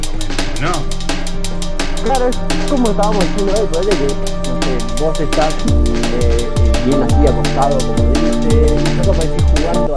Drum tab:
HH |x-x-x-x-x-xxx-x-|x-x-x-xxx-x-x-xx|x-x-x-x-x-xxx-x-|x-x-x-xxx-x-xxxx|
SD |---oo--o----o---|----o-------oo--|---oo--o----o---|----o-------oo--|
BD |----------------|----------------|----------------|----------------|

HH |x-x-x-x-x-xxx-x-|x-x-x-xxx-x-x-xx|x-x-x-x-x-xxx-x-|
SD |---oo--o----o---|----o-------oo--|---oo--o----o---|
BD |o-----o---o-----|o---------o-----|o-----o---o-----|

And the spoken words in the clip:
lo menos, si no. Claro, es como estábamos diciendo hoy, ponele que, no sé, vos estás eh, eh, bien así acostado, como dice, y yo capaz estoy jugando